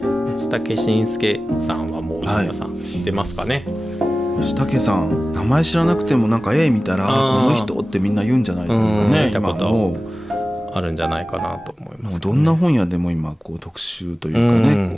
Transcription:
<<
  \new Staff \with { instrumentName = "Felt piano" } { \time 4/4 \key aes \major \tempo 4 = 82 << { g'8 g'8 f'4 ees'4. r8 | r4. f'8 des'8 ees'8 g'4 | aes'2.~ aes'8 r8 | \key f \minor r8 c''8 ees''4 f''4 g''8 aes''8 | } \\ { des'8 ees'8 r4 bes4. r8 | r4. des'8 aes8 c'8 ees'4 | ees'2.~ ees'8 r8 | r4 <aes' c''>4 <aes' c''>2 | } >> }
  \new Staff \with { instrumentName = "Felt piano" } { \clef bass \time 4/4 \key aes \major bes,4 <bes des' c''>4 ees,4 <f g ees'>4 | f,4 <f aes c''>4 ees,4 ees,4 | aes,4 <aes bes c'>4 <aes bes c'>4 <aes bes c'>4 | \key f \minor f,4 <f aes ees'>2. | }
>>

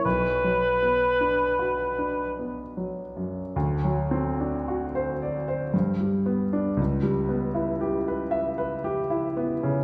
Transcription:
<<
  \new Staff \with { instrumentName = "Cor anglais" } { \time 3/4 \key d \major \tempo 4 = 56 b'2 r4 | r2. | r2. | }
  \new Staff \with { instrumentName = "Grand piano" } { \time 3/4 \key d \major \tuplet 3/2 { b,,8 fis8 b8 d'8 fis'8 d'8 b8 fis8 fis,8 } | d,16 fis16 c'16 d'16 fis'16 c''16 d''16 c''16 g,16 g16 b16 d'16 | cis,16 g16 b16 e'16 g'16 b'16 e''16 b'16 g'16 e'16 b16 cis16 | }
>>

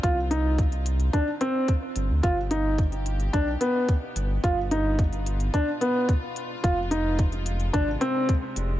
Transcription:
<<
  \new Staff \with { instrumentName = "Felt piano" } { \time 4/4 \key g \phrygian \tempo 4 = 109 f'8 ees'4 r8 d'8 c'4 r8 | f'8 ees'4 r8 d'8 b4 r8 | f'8 ees'4 r8 d'8 b4 r8 | f'8 ees'4 r8 d'8 c'4 r8 | }
  \new Staff \with { instrumentName = "String section" } { \time 4/4 \key g \phrygian << { f'1 | g'1 | f'1~ | f'1 | } \\ { <ees c'>1 | <b, b>1~ | <b, b>1 | <c aes>1 | } >> }
  \new Staff \with { instrumentName = "Analog synth bass" } { \clef bass \time 4/4 \key g \phrygian c,2 r4. g,,16 d,16 | g,,2 b,,8 r4 g,,8 | g,,2 r2 | f,,2 aes,,8 r4 f,,8 | }
  \new DrumStaff \with { instrumentName = "Drums" } \drummode { \time 4/4 <hh bd>8 hh8 <hh bd>16 hh16 hh16 hh16 <hh bd>8 hh8 <hh bd>8 hh8 | <hh bd>8 hh8 <hh bd>16 hh16 hh16 hh16 <hh bd>8 hh8 <hh bd>8 hh8 | <hh bd>8 hh8 <hh bd>16 hh16 hh16 hh16 <hh bd>8 hh8 <hh bd>8 hh8 | <hh bd>8 hh8 <hh bd>16 hh16 hh16 hh16 <hh bd>8 hh8 <hh bd>8 hh8 | }
>>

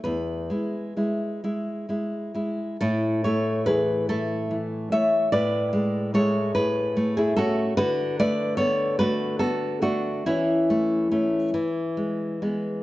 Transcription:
\new Staff \with { instrumentName = "Nylon-string guitar" } { \time 6/8 \key a \major \tempo 4. = 47 << { b'2~ b'8 r8 | <e' a'>8 <a' cis''>8 <gis' b'>8 <e' a'>4 <cis'' e''>8 | <b' d''>4 <a' cis''>8 <gis' b'>8. <e' gis'>16 <fis' a'>8 | <fis' b'>8 <b' d''>8 <a' cis''>8 <fis' b'>8 <fis' a'>8 <d' fis'>8 |
<cis' e'>2~ <cis' e'>8 r8 | } \\ { e,8 <gis e'>8 <gis e'>8 <gis e'>8 <gis e'>8 <gis e'>8 | a,8 a8 e8 a8 e8 a8 | a,8 gis8 <gis e'>8 a,8 a8 <a cis'>8 | d8 a8 b8 a8 b8 a8 |
e8 a8 <a cis'>8 e8 gis8 <gis b>8 | } >> }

